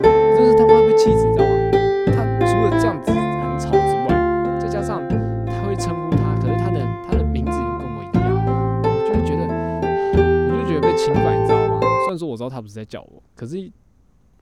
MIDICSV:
0, 0, Header, 1, 3, 480
1, 0, Start_track
1, 0, Tempo, 672646
1, 33, Time_signature, 12, 3, 24, 8
1, 8630, End_track
2, 0, Start_track
2, 0, Title_t, "Steel-string acoustic guitar"
2, 0, Program_c, 0, 25
2, 25, Note_on_c, 0, 69, 100
2, 26, Note_on_c, 0, 50, 64
2, 35, Note_on_c, 0, 57, 44
2, 36, Note_on_c, 0, 60, 45
2, 463, Note_off_c, 0, 50, 0
2, 482, Note_off_c, 0, 69, 0
2, 491, Note_on_c, 0, 69, 91
2, 751, Note_off_c, 0, 57, 0
2, 754, Note_on_c, 0, 57, 57
2, 984, Note_off_c, 0, 69, 0
2, 989, Note_on_c, 0, 67, 89
2, 1188, Note_off_c, 0, 57, 0
2, 1224, Note_off_c, 0, 67, 0
2, 1232, Note_on_c, 0, 67, 95
2, 1477, Note_on_c, 0, 50, 72
2, 1482, Note_off_c, 0, 60, 0
2, 1484, Note_on_c, 0, 60, 50
2, 1714, Note_off_c, 0, 67, 0
2, 1717, Note_on_c, 0, 65, 80
2, 1911, Note_off_c, 0, 50, 0
2, 1934, Note_off_c, 0, 65, 0
2, 1937, Note_on_c, 0, 64, 75
2, 2051, Note_off_c, 0, 64, 0
2, 2191, Note_on_c, 0, 65, 91
2, 2194, Note_on_c, 0, 57, 62
2, 2441, Note_off_c, 0, 60, 0
2, 2444, Note_on_c, 0, 60, 44
2, 2630, Note_off_c, 0, 57, 0
2, 2658, Note_off_c, 0, 65, 0
2, 2661, Note_on_c, 0, 67, 81
2, 2912, Note_off_c, 0, 67, 0
2, 2919, Note_on_c, 0, 65, 80
2, 2925, Note_on_c, 0, 50, 70
2, 2946, Note_off_c, 0, 60, 0
2, 3173, Note_on_c, 0, 60, 44
2, 3356, Note_off_c, 0, 50, 0
2, 3410, Note_off_c, 0, 60, 0
2, 3413, Note_on_c, 0, 60, 38
2, 3656, Note_on_c, 0, 57, 63
2, 3882, Note_off_c, 0, 65, 0
2, 3902, Note_on_c, 0, 65, 47
2, 4082, Note_off_c, 0, 57, 0
2, 4116, Note_off_c, 0, 65, 0
2, 4124, Note_on_c, 0, 65, 42
2, 4364, Note_off_c, 0, 65, 0
2, 4367, Note_on_c, 0, 50, 77
2, 4375, Note_on_c, 0, 65, 49
2, 4610, Note_off_c, 0, 65, 0
2, 4617, Note_on_c, 0, 65, 44
2, 4798, Note_off_c, 0, 50, 0
2, 4839, Note_off_c, 0, 65, 0
2, 4848, Note_on_c, 0, 65, 47
2, 5082, Note_on_c, 0, 57, 64
2, 5318, Note_off_c, 0, 65, 0
2, 5326, Note_on_c, 0, 65, 49
2, 5515, Note_off_c, 0, 57, 0
2, 5554, Note_off_c, 0, 65, 0
2, 5562, Note_on_c, 0, 65, 38
2, 5774, Note_off_c, 0, 65, 0
2, 5804, Note_on_c, 0, 45, 65
2, 5815, Note_off_c, 0, 60, 0
2, 5818, Note_on_c, 0, 66, 80
2, 5961, Note_off_c, 0, 66, 0
2, 5961, Note_on_c, 0, 67, 80
2, 6044, Note_on_c, 0, 60, 45
2, 6235, Note_off_c, 0, 45, 0
2, 6307, Note_on_c, 0, 69, 91
2, 6526, Note_on_c, 0, 57, 60
2, 6768, Note_off_c, 0, 67, 0
2, 6771, Note_on_c, 0, 64, 51
2, 6955, Note_off_c, 0, 57, 0
2, 7007, Note_off_c, 0, 64, 0
2, 7010, Note_on_c, 0, 67, 86
2, 7239, Note_on_c, 0, 45, 77
2, 7245, Note_off_c, 0, 67, 0
2, 7259, Note_on_c, 0, 67, 85
2, 7485, Note_off_c, 0, 60, 0
2, 7488, Note_on_c, 0, 60, 42
2, 7492, Note_off_c, 0, 69, 0
2, 7671, Note_off_c, 0, 45, 0
2, 7725, Note_on_c, 0, 69, 88
2, 7955, Note_off_c, 0, 67, 0
2, 7955, Note_on_c, 0, 57, 58
2, 7964, Note_on_c, 0, 67, 98
2, 8191, Note_off_c, 0, 69, 0
2, 8200, Note_on_c, 0, 69, 93
2, 8314, Note_off_c, 0, 69, 0
2, 8387, Note_off_c, 0, 57, 0
2, 8434, Note_on_c, 0, 72, 98
2, 8630, Note_off_c, 0, 60, 0
2, 8630, Note_off_c, 0, 67, 0
2, 8630, Note_off_c, 0, 72, 0
2, 8630, End_track
3, 0, Start_track
3, 0, Title_t, "Upright bass"
3, 0, Program_c, 1, 32
3, 29, Note_on_c, 1, 38, 86
3, 591, Note_off_c, 1, 38, 0
3, 763, Note_on_c, 1, 33, 82
3, 1320, Note_off_c, 1, 33, 0
3, 1476, Note_on_c, 1, 33, 90
3, 2037, Note_off_c, 1, 33, 0
3, 2197, Note_on_c, 1, 38, 88
3, 2757, Note_off_c, 1, 38, 0
3, 2919, Note_on_c, 1, 38, 92
3, 3479, Note_off_c, 1, 38, 0
3, 3640, Note_on_c, 1, 33, 82
3, 4200, Note_off_c, 1, 33, 0
3, 4366, Note_on_c, 1, 33, 92
3, 4923, Note_off_c, 1, 33, 0
3, 5082, Note_on_c, 1, 38, 91
3, 5640, Note_off_c, 1, 38, 0
3, 5811, Note_on_c, 1, 33, 92
3, 6365, Note_off_c, 1, 33, 0
3, 6519, Note_on_c, 1, 40, 84
3, 7077, Note_off_c, 1, 40, 0
3, 7230, Note_on_c, 1, 40, 84
3, 7791, Note_off_c, 1, 40, 0
3, 7951, Note_on_c, 1, 33, 84
3, 8510, Note_off_c, 1, 33, 0
3, 8630, End_track
0, 0, End_of_file